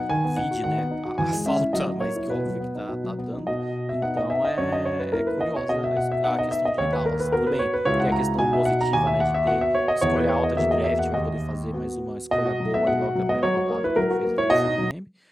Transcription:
0.00 0.10 D#4 soft
0.00 0.10 F#5 medium
0.09 0.23 D#3 medium
0.09 0.37 G#5 medium
0.24 0.38 B3 soft
0.36 0.51 D#4 soft
0.36 0.62 F#5 medium
0.51 0.65 F#4 soft
0.64 0.78 D#3 soft
0.64 1.18 F#5 medium
0.78 0.92 B3 soft
0.91 1.06 D#4 soft
1.05 1.19 F#4 soft
1.18 1.32 E3 soft
1.18 1.35 G#5 medium
1.33 1.47 G#3 soft
1.46 1.61 C#4 soft
1.46 1.74 E5 medium
1.60 1.74 E4 soft
1.73 1.86 F#3 soft
1.73 1.90 D#5 medium
1.87 2.02 F#3 soft
2.01 2.17 A#3 soft
2.01 2.30 C#5 medium
2.16 2.31 E4 soft
2.30 2.45 B2 soft
2.30 3.13 B4 medium
2.46 2.61 F#3 soft
2.60 2.75 B3 soft
2.75 2.90 D#4 soft
2.89 3.03 B2 soft
3.04 3.19 F#3 soft
3.19 3.33 B3 soft
3.33 3.47 D#4 soft
3.47 4.01 B2 soft
3.47 3.89 D#5 medium
3.89 4.03 E5 medium
4.02 4.43 B3 soft
4.02 4.43 D#4 soft
4.02 4.16 F#5 medium
4.17 4.31 D#5 medium
4.30 4.44 E5 medium
4.45 4.58 D#5 medium
4.58 5.11 F#2 soft
4.58 4.72 C#5 medium
4.72 4.86 D#5 medium
4.85 4.99 C#5 medium
4.99 5.13 B4 medium
5.12 5.53 A#3 soft
5.12 5.53 E4 soft
5.12 5.27 A#4 medium
5.27 5.41 B4 medium
5.41 5.55 D#5 medium
5.56 5.69 C#5 medium
5.69 6.22 B2 soft
5.69 5.83 D#5 medium
5.84 5.97 E5 medium
5.97 6.10 F#5 medium
6.12 6.24 E5 medium
6.24 6.63 B3 soft
6.24 6.63 D#4 soft
6.24 6.37 F#5 medium
6.39 6.51 D#5 medium
6.51 6.64 E5 medium
6.65 6.78 D#5 medium
6.78 7.31 D#2 medium
6.78 6.91 C#5 medium
6.93 7.05 B4 medium
7.06 7.18 A#4 medium
7.20 7.33 B4 medium
7.32 7.72 B3 soft
7.32 7.72 F#4 soft
7.32 7.46 A#4 medium
7.47 7.60 B4 medium
7.59 7.73 C#5 medium
7.74 7.87 B4 medium
7.85 8.38 C#2 medium
7.85 8.37 E4 soft
7.85 8.37 F#4 soft
7.85 7.99 C#5 medium
8.00 8.13 F#5 medium
8.12 8.39 A#5 medium
8.39 8.92 B2 medium
8.39 8.91 D#4 soft
8.39 8.91 F#4 soft
8.39 8.53 G#5 medium
8.53 8.67 E5 medium
8.65 8.80 F#5 medium
8.81 8.94 A#5 medium
8.93 9.46 D#2 medium
8.93 9.07 G#5 medium
9.07 9.21 E5 medium
9.20 9.34 F#5 medium
9.34 9.48 E5 medium
9.47 9.87 B3 soft
9.47 9.87 F#4 soft
9.47 9.61 F#5 medium
9.61 9.75 E5 medium
9.75 9.88 C#5 medium
9.88 10.02 D#5 medium
10.01 10.56 E2 medium
10.01 10.55 B3 soft
10.01 10.55 E4 soft
10.01 10.15 C#5 medium
10.16 10.30 B4 medium
10.29 10.43 C#5 medium
10.44 10.57 D#5 medium
10.57 11.13 E2 medium
10.57 11.12 A#3 soft
10.57 11.12 F#4 soft
10.57 10.71 E5 medium
10.71 10.85 D#5 medium
10.84 10.99 E5 medium
10.99 11.14 F#5 medium
11.14 11.72 D#2 soft
11.14 11.50 D#5 medium
11.73 12.15 B3 soft
11.73 12.16 F#4 soft
12.31 12.45 B2 medium
12.31 12.69 D#5 medium
12.46 12.60 F#4 soft
12.60 12.74 F#3 soft
12.74 12.88 B3 soft
12.74 12.88 E5 medium
12.87 13.01 B2 medium
12.87 13.28 F#5 medium
13.02 13.16 F#4 soft
13.15 13.30 F#3 soft
13.29 13.43 B3 soft
13.29 13.43 D#5 medium
13.43 13.56 F#3 medium
13.43 13.80 C#5 medium
13.57 13.71 F#4 soft
13.70 13.84 A#3 soft
13.84 13.98 E4 soft
13.84 13.98 B4 medium
13.96 14.10 F#3 medium
13.96 14.33 A#4 medium
14.11 14.25 F#4 medium
14.25 14.39 A#3 medium
14.38 14.51 E4 soft
14.38 14.51 C#5 medium
14.50 14.64 B2 medium
14.50 14.91 D#5 loud
14.65 14.79 D#4 medium
14.78 14.91 F#3 soft

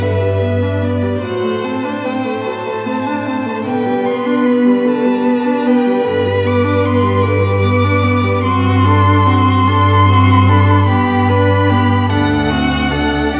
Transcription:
0.00 1.20 G2 soft
0.00 0.23 D3 soft
0.00 1.20 B4 soft
0.00 0.85 E5 soft
0.21 0.43 G3 soft
0.42 0.64 B3 soft
0.62 0.84 D4 soft
0.82 1.04 B3 soft
0.82 1.26 D5 soft
1.03 1.22 G3 soft
1.22 3.68 A2 soft
1.22 1.45 F#3 soft
1.22 3.68 C5 soft
1.22 1.66 F#5 soft
1.44 1.65 A3 soft
1.64 1.86 C4 soft
1.64 2.07 A5 soft
1.85 2.07 D4 soft
2.05 2.26 C4 soft
2.05 2.46 G5 soft
2.25 2.47 A3 soft
2.46 2.67 F#3 soft
2.46 3.63 A5 medium
2.66 2.87 A3 soft
2.86 3.08 C4 soft
3.06 3.28 D4 soft
3.26 3.47 C4 soft
3.46 3.64 A3 soft
3.65 6.08 B2 soft
3.65 3.87 D3 soft
3.65 8.45 B4 soft
3.65 4.06 G5 medium
3.85 4.07 G3 soft
4.05 4.27 B3 soft
4.05 4.46 C6 soft
4.25 4.46 D4 soft
4.45 4.67 B3 soft
4.45 4.89 B5 soft
4.65 4.87 G3 soft
4.85 5.07 D3 soft
4.85 5.68 A5 medium
5.05 5.27 G3 soft
5.26 5.47 B3 soft
5.45 5.68 D4 soft
5.66 5.88 B3 soft
5.66 6.06 G5 medium
5.86 6.04 G3 soft
6.05 8.44 G2 soft
6.05 6.27 D3 soft
6.05 6.47 B5 medium
6.25 6.47 G3 soft
6.45 6.66 B3 soft
6.45 6.87 D6 medium
6.64 6.86 D4 soft
6.84 7.05 B3 soft
6.84 7.24 C6 medium
7.03 7.25 G3 soft
7.23 7.44 D3 soft
7.23 8.43 D6 medium
7.42 7.65 G3 soft
7.63 7.85 B3 soft
7.84 8.05 D4 soft
8.03 8.25 B3 soft
8.24 8.43 G3 soft
8.43 9.52 G2 medium
8.43 8.86 C4 soft
8.43 8.87 F#4 soft
8.43 10.83 C6 medium
8.85 9.27 D4 soft
8.85 9.28 A4 soft
9.26 9.69 C4 soft
9.26 9.69 F#4 soft
9.66 10.73 G2 medium
9.66 10.07 D4 soft
9.66 10.08 A4 soft
10.08 10.50 C4 soft
10.08 10.50 F#4 soft
10.48 10.88 D4 soft
10.48 10.88 A4 soft
10.86 11.96 G2 medium
10.86 11.31 B3 soft
10.86 11.30 G4 soft
10.86 12.11 B5 medium
11.29 11.72 D4 medium
11.29 11.71 B4 soft
11.69 12.11 B3 soft
11.69 12.09 G4 soft
12.09 13.20 D2 medium
12.09 12.53 D4 soft
12.09 12.51 A4 soft
12.09 13.35 F#5 medium
12.49 12.93 C4 soft
12.49 12.93 F#4 soft
12.91 13.34 D4 soft
12.91 13.34 A4 soft
13.34 13.39 E2 medium
13.34 13.39 D4 soft
13.34 13.39 G4 medium
13.34 13.39 D5 medium

